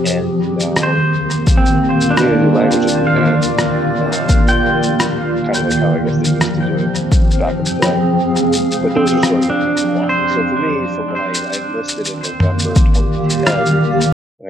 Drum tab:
SH |x--xx--xxx-xx--x|x--xx--xxx-xx--x|x--xx--xxx-xx--x|xx-xxx-x--------|
SD |----r-------r---|----r-------r---|----r-------r---|----r-----------|
T2 |----------------|----------------|----------------|----------------|
BD |--------o-------|--------o-------|--------o-------|----------------|

SH |xx-xxx-xxx-xxx-x|
SD |------------r---|
T2 |------o---------|
BD |--------o-------|